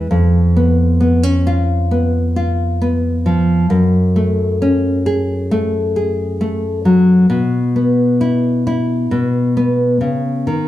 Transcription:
0.00 0.10 E2 medium
0.00 0.55 B3 medium
0.11 3.65 F2 medium
0.56 0.99 B3 medium
1.01 1.23 B3 medium
1.23 3.71 C#4 soft
1.47 2.35 F4 medium
1.91 2.80 B3 soft
2.36 3.66 F4 medium
2.81 3.66 B3 medium
3.26 3.65 F3 medium
3.70 7.25 F#2 medium
4.16 5.50 A3 medium
4.62 7.26 C#4 medium
5.06 5.95 G#4 medium
5.51 6.40 A3 medium
5.96 7.25 G#4 soft
6.41 7.25 A3 soft
6.85 7.25 F#3 medium
7.30 9.05 B2 medium
7.76 9.56 B3 soft
8.21 8.66 E4 medium
8.67 9.11 E4 medium
9.11 10.00 B2 medium
9.57 10.68 B3 soft
10.01 10.46 C#3 medium
10.47 10.68 D#3 medium

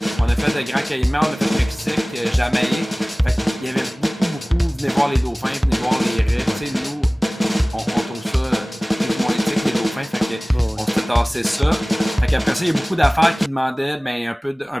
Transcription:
0.00 snare medium
0.00 closed hi-hat medium
0.04 snare medium
0.04 closed hi-hat medium
0.09 closed hi-hat medium
0.19 kick medium
0.28 kick loud
0.28 closed hi-hat medium
0.38 snare medium
0.47 snare loud
0.47 closed hi-hat medium
0.66 closed hi-hat medium
0.75 snare medium
0.85 closed hi-hat medium
1.03 kick medium
1.03 closed hi-hat medium
1.22 snare loud
1.22 closed hi-hat medium
1.31 closed hi-hat soft
1.41 snare medium
1.41 closed hi-hat medium
1.45 snare medium
1.45 closed hi-hat medium
1.50 snare loud
1.50 closed hi-hat medium
1.55 snare medium
1.55 closed hi-hat medium
1.59 kick loud
1.59 closed hi-hat medium
1.69 closed hi-hat soft
1.79 closed hi-hat medium
1.87 snare soft
1.97 snare loud
1.97 closed hi-hat medium
2.16 closed hi-hat medium
2.25 snare soft
2.34 kick loud
2.34 closed hi-hat medium
2.44 closed hi-hat soft
2.53 snare loud
2.53 closed hi-hat medium
2.62 snare loud
2.62 closed hi-hat medium
2.71 snare loud
2.71 closed hi-hat medium
2.81 snare medium
2.91 snare soft
2.91 closed hi-hat medium
3.00 snare soft
3.09 closed hi-hat medium
3.20 kick loud
3.28 kick medium
3.28 closed hi-hat medium
3.38 snare medium
3.47 snare loud
3.47 closed hi-hat medium
3.66 closed hi-hat medium
3.76 snare medium
3.84 closed hi-hat medium
4.03 snare loud
4.03 closed hi-hat medium
4.22 snare loud
4.22 closed hi-hat medium
4.32 closed hi-hat soft
4.41 closed hi-hat medium
4.51 kick loud
4.60 kick loud
4.60 closed hi-hat medium
4.69 closed hi-hat soft
4.79 closed hi-hat medium
4.88 snare medium
4.97 snare loud
4.97 closed hi-hat medium
5.15 kick loud
5.15 closed hi-hat medium
5.25 closed hi-hat soft
5.35 closed hi-hat medium
5.44 snare soft
5.54 closed hi-hat medium
5.63 kick medium
5.72 snare loud
5.72 closed hi-hat loud
5.82 snare medium
5.91 snare loud
5.91 closed hi-hat medium
6.00 snare medium
6.00 closed hi-hat medium
6.05 snare medium
6.05 closed hi-hat medium
6.10 closed hi-hat medium
6.19 kick loud
6.28 kick loud
6.28 closed hi-hat medium
6.38 snare soft
6.47 snare loud
6.47 closed hi-hat medium
6.66 closed hi-hat medium
6.74 snare medium
6.84 closed hi-hat medium
7.04 kick loud
7.04 closed hi-hat medium
7.22 snare loud
7.22 closed hi-hat medium
7.31 closed hi-hat soft
7.40 snare medium
7.40 closed hi-hat medium
7.44 snare medium
7.44 closed hi-hat medium
7.49 snare medium
7.49 closed hi-hat medium
7.55 snare medium
7.55 closed hi-hat medium
7.59 kick loud
7.59 closed hi-hat medium
7.70 closed hi-hat soft
7.79 closed hi-hat medium
7.87 snare medium
7.97 snare loud
7.97 closed hi-hat medium
8.15 closed hi-hat medium
8.25 snare soft
8.34 kick loud
8.34 closed hi-hat medium
8.44 closed hi-hat medium
8.52 snare loud
8.52 closed hi-hat medium
8.72 closed hi-hat medium
8.81 snare soft
8.90 snare loud
8.90 closed hi-hat medium
9.00 snare loud
9.00 closed hi-hat medium
9.09 snare loud
9.09 closed hi-hat medium
9.19 snare loud
9.19 closed hi-hat medium
9.29 snare loud
9.29 closed hi-hat medium
9.38 snare loud
9.38 closed hi-hat medium
9.47 snare medium
9.47 closed hi-hat medium
9.56 snare loud
9.56 closed hi-hat medium
9.66 snare loud
9.66 closed hi-hat medium
9.75 snare loud
9.75 closed hi-hat medium
9.85 snare loud
9.85 closed hi-hat medium
10.03 closed hi-hat medium
10.13 snare soft
10.21 snare loud
10.21 closed hi-hat medium
10.31 closed hi-hat soft
10.41 closed hi-hat medium
10.50 kick loud
10.59 kick loud
10.59 closed hi-hat medium
10.68 closed hi-hat soft
10.78 closed hi-hat medium
10.88 snare medium
10.96 snare loud
10.96 closed hi-hat medium
11.15 kick loud
11.15 closed hi-hat medium
11.25 closed hi-hat soft
11.34 closed hi-hat medium
11.44 snare soft
11.53 closed hi-hat medium
11.63 kick medium
11.72 snare loud
11.72 closed hi-hat medium
11.81 snare medium
11.90 snare loud
11.90 closed hi-hat medium
12.00 snare loud
12.00 closed hi-hat medium
12.04 snare medium
12.04 closed hi-hat medium
12.09 closed hi-hat medium
12.18 kick loud
12.28 kick loud
12.28 closed hi-hat medium
12.38 snare medium
12.46 snare loud
12.46 closed hi-hat medium
12.66 closed hi-hat medium
12.75 snare medium
12.84 closed hi-hat medium
13.03 kick medium
13.03 closed hi-hat medium
13.22 snare loud
13.22 closed hi-hat loud
13.32 closed hi-hat soft
13.41 snare medium
13.41 closed hi-hat medium

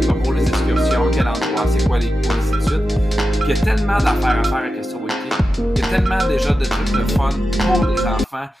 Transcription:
0.00 0.55 A#3 medium
0.00 0.39 C4 medium
0.00 1.55 C#4 medium
0.00 0.44 D#4 medium
0.00 4.47 D#4 medium
0.00 0.50 F4 medium
0.00 1.83 G4 medium
0.00 1.82 A#4 medium
0.00 4.51 C5 medium
0.00 1.82 G5 medium
0.00 closed hi-hat medium
0.10 0.53 A#1 loud
0.10 kick loud
0.24 closed hi-hat soft
0.41 2.00 C4 medium
0.46 2.02 D#4 medium
0.46 kick medium
0.46 closed hi-hat soft
0.51 1.19 A#1 loud
0.51 2.05 F4 medium
0.51 clap loud
0.76 0.96 D#5 medium
0.76 claves soft
0.91 closed hi-hat medium
0.91 claves medium
0.98 1.07 A#4 medium
1.13 1.17 A#4 medium
1.13 closed hi-hat soft
1.20 kick loud
1.20 claves medium
1.35 closed hi-hat soft
1.42 clap loud
1.57 closed hi-hat soft
1.57 claves soft
1.64 1.85 A#1 medium
1.79 closed hi-hat medium
1.86 2.29 G#1 loud
1.86 4.48 G#4 medium
1.86 4.48 C5 medium
1.86 4.48 F5 medium
1.86 kick loud
2.01 closed hi-hat soft
2.23 closed hi-hat soft
2.30 2.95 G#1 loud
2.30 clap loud
2.53 claves medium
2.67 kick medium
2.67 closed hi-hat medium
2.67 claves medium
2.74 4.36 G#3 medium
2.90 closed hi-hat soft
2.96 3.62 G#1 loud
2.96 kick medium
3.11 closed hi-hat medium
3.19 clap loud
3.33 closed hi-hat soft
3.41 claves medium
3.55 closed hi-hat medium
3.63 4.06 G#1 loud
3.63 kick loud
3.77 closed hi-hat soft
3.98 5.55 C4 medium
3.98 kick medium
3.98 closed hi-hat medium
4.03 4.51 G#1 loud
4.03 5.57 D#4 medium
4.07 5.60 F4 medium
4.07 clap loud
4.22 closed hi-hat soft
4.30 claves medium
4.44 closed hi-hat medium
4.44 claves medium
5.10 clap medium
5.32 clap medium
5.39 5.82 F1 loud
5.39 8.24 G#3 medium
5.39 8.24 F4 medium
5.39 7.14 G4 medium
5.39 8.24 A#4 medium
5.39 8.24 C5 medium
5.39 kick loud
5.54 7.16 A#3 medium
5.54 closed hi-hat soft
5.76 kick medium
5.76 closed hi-hat medium
5.83 6.49 F1 loud
5.83 clap loud
5.98 kick loud
6.05 claves medium
6.20 6.43 C5 medium
6.20 closed hi-hat medium
6.20 claves medium
6.42 closed hi-hat soft
6.50 7.15 F1 loud
6.50 kick loud
6.64 closed hi-hat medium
6.72 clap loud
6.86 closed hi-hat soft
6.94 claves medium
7.09 closed hi-hat medium
7.16 7.59 F1 loud
7.16 8.24 G#4 medium
7.16 kick loud
7.31 closed hi-hat soft
7.53 closed hi-hat medium
7.60 8.24 F1 loud
7.60 8.04 C5 loud
7.60 clap loud
7.75 closed hi-hat soft
7.82 kick loud
7.82 claves medium
7.97 closed hi-hat medium
7.97 claves medium
8.19 8.24 C4 medium
8.19 closed hi-hat soft

